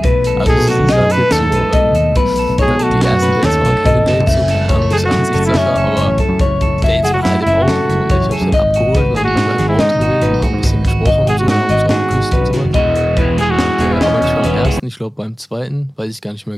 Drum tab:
CC |------------------------------|------------------------------|x-----------------------------|------------------------------|
HH |x--x--x--x--x--x--x--x--x--x--|x--x--x--x--x--x--x--x--x-----|---x--x--x--x--x--x--x--x--x--|x--x--x--x--x--x--x--x--x--x--|
SD |---------o--o-----o-----------|------------o--o--o--------o--|---o-----o--o-----o-----------|------------o-----o-----------|
FT |------------------------------|-----------------------------o|------------------------------|------------------------------|
BD |o-----o-----------------o-----|o-----o-----------------o-----|o-----o--------------------o--|o--o--o-----------------o-----|

CC |------------------------------|------------------------------|------------------------------|
HH |x--x--x--x--x--x--x--x--x--x--|x--x--x--x--x--x--x--x--x--x--|x--x--x--x--x--x--x--x--x--x--|
SD |------------o--o--o-----------|------------o-----o--------o--|------------o-----o-----------|
FT |------------------------------|------------------------------|------------------------------|
BD |o-----o--------------------o--|o--o--o-----------------o-----|o-----o--------------------o--|